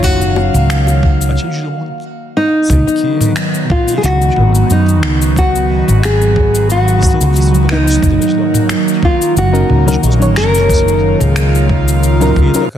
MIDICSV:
0, 0, Header, 1, 6, 480
1, 0, Start_track
1, 0, Key_signature, 6, "major"
1, 0, Tempo, 666667
1, 20, Time_signature, 4, 2, 24, 8
1, 9138, End_track
2, 0, Start_track
2, 0, Title_t, "Nylon-string guitar"
2, 0, Program_c, 0, 24
2, 27, Note_on_c, 0, 66, 93
2, 1704, Note_off_c, 0, 66, 0
2, 1705, Note_on_c, 0, 63, 106
2, 2394, Note_off_c, 0, 63, 0
2, 2673, Note_on_c, 0, 65, 86
2, 2860, Note_off_c, 0, 65, 0
2, 2863, Note_on_c, 0, 68, 74
2, 2905, Note_off_c, 0, 68, 0
2, 2919, Note_on_c, 0, 66, 88
2, 3398, Note_on_c, 0, 63, 91
2, 3404, Note_off_c, 0, 66, 0
2, 3877, Note_on_c, 0, 66, 103
2, 3883, Note_off_c, 0, 63, 0
2, 4354, Note_off_c, 0, 66, 0
2, 4357, Note_on_c, 0, 68, 108
2, 4832, Note_off_c, 0, 68, 0
2, 4835, Note_on_c, 0, 66, 105
2, 5561, Note_on_c, 0, 63, 91
2, 5569, Note_off_c, 0, 66, 0
2, 6514, Note_on_c, 0, 65, 92
2, 6539, Note_off_c, 0, 63, 0
2, 6753, Note_off_c, 0, 65, 0
2, 6756, Note_on_c, 0, 66, 86
2, 7199, Note_off_c, 0, 66, 0
2, 7469, Note_on_c, 0, 70, 110
2, 8096, Note_off_c, 0, 70, 0
2, 8096, Note_on_c, 0, 68, 110
2, 8396, Note_off_c, 0, 68, 0
2, 9138, End_track
3, 0, Start_track
3, 0, Title_t, "FM electric piano"
3, 0, Program_c, 1, 5
3, 0, Note_on_c, 1, 54, 84
3, 0, Note_on_c, 1, 61, 74
3, 0, Note_on_c, 1, 63, 78
3, 0, Note_on_c, 1, 73, 92
3, 972, Note_off_c, 1, 54, 0
3, 975, Note_off_c, 1, 61, 0
3, 979, Note_off_c, 1, 63, 0
3, 984, Note_off_c, 1, 73, 0
3, 6856, Note_on_c, 1, 54, 89
3, 6861, Note_on_c, 1, 61, 79
3, 6863, Note_on_c, 1, 63, 83
3, 6865, Note_on_c, 1, 70, 97
3, 7072, Note_off_c, 1, 54, 0
3, 7074, Note_off_c, 1, 61, 0
3, 7075, Note_off_c, 1, 63, 0
3, 7076, Note_off_c, 1, 70, 0
3, 7096, Note_on_c, 1, 54, 83
3, 7104, Note_on_c, 1, 61, 80
3, 7108, Note_on_c, 1, 63, 76
3, 7111, Note_on_c, 1, 70, 95
3, 7163, Note_off_c, 1, 54, 0
3, 7167, Note_off_c, 1, 61, 0
3, 7170, Note_off_c, 1, 63, 0
3, 7171, Note_off_c, 1, 70, 0
3, 7333, Note_on_c, 1, 54, 84
3, 7342, Note_on_c, 1, 61, 76
3, 7350, Note_on_c, 1, 63, 76
3, 7360, Note_on_c, 1, 73, 89
3, 8751, Note_off_c, 1, 54, 0
3, 8755, Note_off_c, 1, 61, 0
3, 8759, Note_off_c, 1, 63, 0
3, 8764, Note_off_c, 1, 73, 0
3, 8785, Note_on_c, 1, 54, 86
3, 8789, Note_on_c, 1, 61, 75
3, 8793, Note_on_c, 1, 63, 81
3, 8799, Note_on_c, 1, 70, 95
3, 8996, Note_off_c, 1, 54, 0
3, 8998, Note_off_c, 1, 61, 0
3, 9000, Note_off_c, 1, 63, 0
3, 9003, Note_off_c, 1, 70, 0
3, 9029, Note_on_c, 1, 54, 80
3, 9031, Note_on_c, 1, 61, 76
3, 9034, Note_on_c, 1, 63, 71
3, 9042, Note_on_c, 1, 70, 90
3, 9090, Note_off_c, 1, 54, 0
3, 9091, Note_off_c, 1, 61, 0
3, 9093, Note_off_c, 1, 63, 0
3, 9097, Note_off_c, 1, 70, 0
3, 9138, End_track
4, 0, Start_track
4, 0, Title_t, "Analog synth pad"
4, 0, Program_c, 2, 89
4, 0, Note_on_c, 2, 51, 76
4, 0, Note_on_c, 2, 58, 73
4, 19, Note_on_c, 2, 77, 85
4, 945, Note_off_c, 2, 51, 0
4, 946, Note_off_c, 2, 58, 0
4, 970, Note_off_c, 2, 77, 0
4, 1941, Note_on_c, 2, 54, 86
4, 1941, Note_on_c, 2, 59, 74
4, 1947, Note_on_c, 2, 51, 81
4, 5752, Note_off_c, 2, 59, 0
4, 5755, Note_off_c, 2, 51, 0
4, 5782, Note_on_c, 2, 58, 68
4, 5783, Note_on_c, 2, 51, 84
4, 7672, Note_off_c, 2, 54, 0
4, 7704, Note_on_c, 2, 65, 88
4, 9138, Note_off_c, 2, 51, 0
4, 9138, Note_off_c, 2, 58, 0
4, 9138, Note_off_c, 2, 65, 0
4, 9138, End_track
5, 0, Start_track
5, 0, Title_t, "Fretless electric bass"
5, 0, Program_c, 3, 35
5, 0, Note_on_c, 3, 30, 80
5, 341, Note_off_c, 3, 30, 0
5, 389, Note_on_c, 3, 37, 83
5, 980, Note_off_c, 3, 37, 0
5, 1941, Note_on_c, 3, 37, 90
5, 2039, Note_off_c, 3, 37, 0
5, 2906, Note_on_c, 3, 37, 87
5, 3089, Note_off_c, 3, 37, 0
5, 3142, Note_on_c, 3, 32, 82
5, 3327, Note_off_c, 3, 32, 0
5, 3386, Note_on_c, 3, 42, 78
5, 3630, Note_off_c, 3, 42, 0
5, 3630, Note_on_c, 3, 37, 79
5, 4184, Note_off_c, 3, 37, 0
5, 4235, Note_on_c, 3, 32, 85
5, 5142, Note_off_c, 3, 32, 0
5, 5189, Note_on_c, 3, 37, 94
5, 5736, Note_off_c, 3, 37, 0
5, 5778, Note_on_c, 3, 30, 91
5, 5877, Note_off_c, 3, 30, 0
5, 6743, Note_on_c, 3, 30, 92
5, 6928, Note_off_c, 3, 30, 0
5, 6985, Note_on_c, 3, 37, 88
5, 7168, Note_off_c, 3, 37, 0
5, 7221, Note_on_c, 3, 34, 75
5, 7461, Note_off_c, 3, 34, 0
5, 7461, Note_on_c, 3, 30, 81
5, 8019, Note_off_c, 3, 30, 0
5, 8072, Note_on_c, 3, 37, 82
5, 8896, Note_off_c, 3, 37, 0
5, 8900, Note_on_c, 3, 37, 72
5, 8998, Note_off_c, 3, 37, 0
5, 9138, End_track
6, 0, Start_track
6, 0, Title_t, "Drums"
6, 21, Note_on_c, 9, 36, 102
6, 22, Note_on_c, 9, 82, 49
6, 93, Note_off_c, 9, 36, 0
6, 94, Note_off_c, 9, 82, 0
6, 154, Note_on_c, 9, 82, 32
6, 226, Note_off_c, 9, 82, 0
6, 261, Note_on_c, 9, 60, 55
6, 333, Note_off_c, 9, 60, 0
6, 392, Note_on_c, 9, 45, 70
6, 395, Note_on_c, 9, 82, 60
6, 464, Note_off_c, 9, 45, 0
6, 467, Note_off_c, 9, 82, 0
6, 503, Note_on_c, 9, 26, 78
6, 507, Note_on_c, 9, 82, 51
6, 575, Note_off_c, 9, 26, 0
6, 579, Note_off_c, 9, 82, 0
6, 626, Note_on_c, 9, 60, 33
6, 634, Note_on_c, 9, 82, 31
6, 698, Note_off_c, 9, 60, 0
6, 706, Note_off_c, 9, 82, 0
6, 741, Note_on_c, 9, 36, 95
6, 813, Note_off_c, 9, 36, 0
6, 874, Note_on_c, 9, 82, 60
6, 946, Note_off_c, 9, 82, 0
6, 1943, Note_on_c, 9, 36, 113
6, 1946, Note_on_c, 9, 82, 50
6, 2015, Note_off_c, 9, 36, 0
6, 2018, Note_off_c, 9, 82, 0
6, 2074, Note_on_c, 9, 82, 33
6, 2146, Note_off_c, 9, 82, 0
6, 2309, Note_on_c, 9, 45, 72
6, 2312, Note_on_c, 9, 82, 61
6, 2381, Note_off_c, 9, 45, 0
6, 2384, Note_off_c, 9, 82, 0
6, 2418, Note_on_c, 9, 26, 76
6, 2421, Note_on_c, 9, 82, 54
6, 2490, Note_off_c, 9, 26, 0
6, 2493, Note_off_c, 9, 82, 0
6, 2552, Note_on_c, 9, 82, 34
6, 2624, Note_off_c, 9, 82, 0
6, 2663, Note_on_c, 9, 36, 107
6, 2735, Note_off_c, 9, 36, 0
6, 2794, Note_on_c, 9, 82, 61
6, 2866, Note_off_c, 9, 82, 0
6, 2906, Note_on_c, 9, 82, 53
6, 2978, Note_off_c, 9, 82, 0
6, 3036, Note_on_c, 9, 82, 33
6, 3108, Note_off_c, 9, 82, 0
6, 3142, Note_on_c, 9, 45, 82
6, 3214, Note_off_c, 9, 45, 0
6, 3275, Note_on_c, 9, 82, 63
6, 3347, Note_off_c, 9, 82, 0
6, 3384, Note_on_c, 9, 82, 54
6, 3456, Note_off_c, 9, 82, 0
6, 3518, Note_on_c, 9, 82, 32
6, 3590, Note_off_c, 9, 82, 0
6, 3621, Note_on_c, 9, 26, 81
6, 3693, Note_off_c, 9, 26, 0
6, 3756, Note_on_c, 9, 82, 62
6, 3828, Note_off_c, 9, 82, 0
6, 3862, Note_on_c, 9, 36, 113
6, 3868, Note_on_c, 9, 82, 54
6, 3934, Note_off_c, 9, 36, 0
6, 3940, Note_off_c, 9, 82, 0
6, 3999, Note_on_c, 9, 82, 34
6, 4071, Note_off_c, 9, 82, 0
6, 4234, Note_on_c, 9, 45, 65
6, 4238, Note_on_c, 9, 82, 59
6, 4306, Note_off_c, 9, 45, 0
6, 4310, Note_off_c, 9, 82, 0
6, 4345, Note_on_c, 9, 26, 81
6, 4348, Note_on_c, 9, 82, 55
6, 4417, Note_off_c, 9, 26, 0
6, 4420, Note_off_c, 9, 82, 0
6, 4475, Note_on_c, 9, 82, 32
6, 4547, Note_off_c, 9, 82, 0
6, 4579, Note_on_c, 9, 36, 110
6, 4651, Note_off_c, 9, 36, 0
6, 4714, Note_on_c, 9, 82, 67
6, 4786, Note_off_c, 9, 82, 0
6, 4823, Note_on_c, 9, 82, 55
6, 4895, Note_off_c, 9, 82, 0
6, 4953, Note_on_c, 9, 82, 33
6, 5025, Note_off_c, 9, 82, 0
6, 5059, Note_on_c, 9, 36, 112
6, 5131, Note_off_c, 9, 36, 0
6, 5191, Note_on_c, 9, 82, 68
6, 5263, Note_off_c, 9, 82, 0
6, 5300, Note_on_c, 9, 82, 54
6, 5372, Note_off_c, 9, 82, 0
6, 5433, Note_on_c, 9, 82, 33
6, 5505, Note_off_c, 9, 82, 0
6, 5537, Note_on_c, 9, 26, 81
6, 5609, Note_off_c, 9, 26, 0
6, 5671, Note_on_c, 9, 82, 69
6, 5743, Note_off_c, 9, 82, 0
6, 5778, Note_on_c, 9, 36, 112
6, 5783, Note_on_c, 9, 82, 57
6, 5850, Note_off_c, 9, 36, 0
6, 5855, Note_off_c, 9, 82, 0
6, 5916, Note_on_c, 9, 82, 33
6, 5988, Note_off_c, 9, 82, 0
6, 6151, Note_on_c, 9, 45, 66
6, 6154, Note_on_c, 9, 82, 64
6, 6223, Note_off_c, 9, 45, 0
6, 6226, Note_off_c, 9, 82, 0
6, 6259, Note_on_c, 9, 26, 74
6, 6263, Note_on_c, 9, 82, 59
6, 6331, Note_off_c, 9, 26, 0
6, 6335, Note_off_c, 9, 82, 0
6, 6394, Note_on_c, 9, 82, 37
6, 6466, Note_off_c, 9, 82, 0
6, 6499, Note_on_c, 9, 36, 101
6, 6571, Note_off_c, 9, 36, 0
6, 6636, Note_on_c, 9, 82, 66
6, 6708, Note_off_c, 9, 82, 0
6, 6745, Note_on_c, 9, 82, 56
6, 6817, Note_off_c, 9, 82, 0
6, 6874, Note_on_c, 9, 82, 31
6, 6946, Note_off_c, 9, 82, 0
6, 6981, Note_on_c, 9, 45, 77
6, 7053, Note_off_c, 9, 45, 0
6, 7114, Note_on_c, 9, 82, 65
6, 7186, Note_off_c, 9, 82, 0
6, 7225, Note_on_c, 9, 82, 59
6, 7297, Note_off_c, 9, 82, 0
6, 7357, Note_on_c, 9, 82, 35
6, 7429, Note_off_c, 9, 82, 0
6, 7461, Note_on_c, 9, 26, 81
6, 7533, Note_off_c, 9, 26, 0
6, 7593, Note_on_c, 9, 82, 68
6, 7665, Note_off_c, 9, 82, 0
6, 7700, Note_on_c, 9, 36, 107
6, 7704, Note_on_c, 9, 82, 56
6, 7772, Note_off_c, 9, 36, 0
6, 7776, Note_off_c, 9, 82, 0
6, 7834, Note_on_c, 9, 82, 34
6, 7906, Note_off_c, 9, 82, 0
6, 8068, Note_on_c, 9, 45, 70
6, 8071, Note_on_c, 9, 82, 61
6, 8140, Note_off_c, 9, 45, 0
6, 8143, Note_off_c, 9, 82, 0
6, 8179, Note_on_c, 9, 26, 75
6, 8182, Note_on_c, 9, 82, 58
6, 8251, Note_off_c, 9, 26, 0
6, 8254, Note_off_c, 9, 82, 0
6, 8316, Note_on_c, 9, 82, 34
6, 8388, Note_off_c, 9, 82, 0
6, 8420, Note_on_c, 9, 36, 105
6, 8492, Note_off_c, 9, 36, 0
6, 8554, Note_on_c, 9, 82, 65
6, 8626, Note_off_c, 9, 82, 0
6, 8664, Note_on_c, 9, 82, 56
6, 8736, Note_off_c, 9, 82, 0
6, 8793, Note_on_c, 9, 82, 32
6, 8865, Note_off_c, 9, 82, 0
6, 8901, Note_on_c, 9, 36, 106
6, 8973, Note_off_c, 9, 36, 0
6, 9030, Note_on_c, 9, 82, 68
6, 9102, Note_off_c, 9, 82, 0
6, 9138, End_track
0, 0, End_of_file